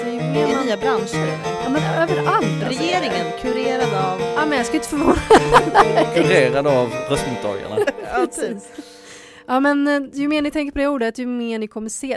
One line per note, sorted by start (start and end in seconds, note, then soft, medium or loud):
0.00 0.33 A#3 medium
0.00 0.46 A4 medium
0.18 0.34 D#3 medium
0.34 0.50 F3 medium
0.34 0.49 A3 medium
0.50 0.69 G3 medium
0.50 1.10 A#4 medium
0.81 0.96 A3 medium
0.97 1.12 A#3 medium
1.13 1.32 D#3 medium
1.13 1.28 D#4 loud
1.13 1.32 G4 medium
1.27 1.47 C4 medium
1.44 1.64 F3 medium
1.44 1.64 A4 medium
1.60 1.76 A#3 medium
1.76 1.96 D#3 medium
1.76 2.24 G3 medium
1.76 1.96 A#4 medium
2.08 2.29 D3 medium
2.08 2.29 C5 medium
2.25 2.41 D4 loud
2.41 2.62 D#3 medium
2.41 2.91 C#4 medium
2.41 3.78 A#4 medium
2.76 2.97 F3 medium
2.93 3.10 C4 medium
3.11 3.80 G3 loud
3.11 3.32 A#3 loud
3.45 3.63 A3 loud
3.63 3.81 A#3 medium
3.80 4.04 D3 medium
3.80 3.99 D4 medium
3.80 5.32 A#4 medium
3.99 4.18 C4 medium
4.19 4.43 F3 medium
4.19 4.37 A#3 medium
4.37 4.56 A3 medium
4.57 5.34 G3 medium
4.57 4.81 A#3 medium
4.97 5.16 C4 medium
5.16 5.36 D4 medium
5.37 5.63 D3 medium
5.37 5.57 C4 medium
5.37 5.63 A4 medium
5.58 5.78 A#3 medium
5.79 6.06 D#3 medium
5.79 6.00 A3 medium
5.79 6.06 G4 medium
6.01 6.22 A#3 medium
6.23 6.51 D3 medium
6.23 6.51 C4 medium
6.23 7.12 A4 medium
6.68 6.97 C3 medium
6.68 6.90 D4 medium
6.91 7.14 D#4 medium
7.14 10.13 G2 medium
7.14 10.16 G3 medium
7.14 10.16 A#3 medium
7.14 10.14 D4 medium
7.14 10.13 A#4 medium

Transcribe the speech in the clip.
För ju mer I man... nya branscher eller? Ja men överallt. alltså. Regeringen, kurerad av... Ja men jag ska inte förvåna Kurerad av röstmottagarna. Ja, typ. Precis. Ja men eh, ju mer ni tänker på det ordet, ju mer ni kommer se